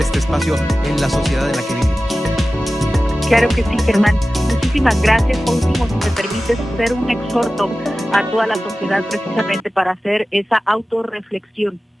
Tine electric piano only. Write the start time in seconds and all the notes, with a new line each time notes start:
0.28 E3 F#3 A3 C#4 E4
0.70 E3 F#3 A3 C#4 E4
1.12 E3 F#3 A3 C#4 E4
1.41 E3 F#3 A3 C#4 E4
2.10 D3 F#3 A3 D4 F#4
2.52 D3 F#3 A3 D4 F#4
2.94 D3 F#3 A3 D4 E4
3.36 D3 F#3 A3 D4 F#4
3.65 D3 F#3 A3 D4 F#4
4.34 E3 G3 B3 D4 F#4
4.77 E3 G3 B3 D4 F#4
5.18 E3 G3 B3 D4 E4
5.61 E3 G3 B3 D4 F#4
5.89 E3 G3 B3 D4 G4
6.59 E3 A3 B3 D4 G4
7.02 E3 A3 B3 D4 G4
7.42 E3 A3 B3 D4 F#4
7.85 E3 A3 B3 D4 G4
8.13 E3 A3 B3 D4 G4
8.82 E3 F#3 A3 C#4 F#4
9.25 E3 F#3 A3 C#4 F#4